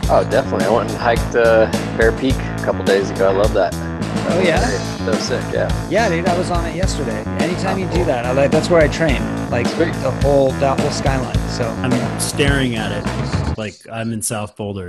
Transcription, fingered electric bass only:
X:1
M:4/4
L:1/16
Q:1/4=106
K:A
V:1 name="Fingered electric bass" clef=bass
A,,,3 F,, z A,,,2 A,,,2 z E,,2 A,,,2 A,,, z | A,,,3 F,, z A,,,2 A,,,2 z E,,2 A,,,2 A,,, z | A,,,3 F,, z A,,,2 A,,,2 z E,,2 A,,,2 A,,, z | A,,,3 F,, z A,,,2 A,,,2 z E,,2 A,,,2 A,,, z |
A,,,3 F,, z A,,,2 A,,,2 z E,,2 A,,,2 A,,, z | A,,,3 F,, z A,,,2 A,,,2 z A,,,2 B,,,2 C,,2 |]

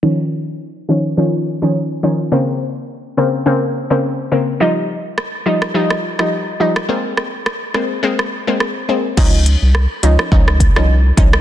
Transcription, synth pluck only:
X:1
M:4/4
L:1/16
Q:"Swing 16ths" 1/4=105
K:Dblyd
V:1 name="Synth pluck"
[E,F,D]6 [E,F,D]2 [E,F,D]3 [E,F,D] z2 [E,F,D] z | [D,B,C]6 [D,B,C]2 [D,B,C]3 [D,B,C] z2 [D,B,C] z | [F,G,E]6 [F,G,E]2 [F,G,E]3 [F,G,E] z2 [F,G,E] z | [A,B,C]6 [A,B,C]2 [A,B,C]3 [A,B,C] z2 [A,B,C] z |
[F,DE]6 [F,DE]2 [F,DE]3 [F,DE] z2 [F,DE] z |]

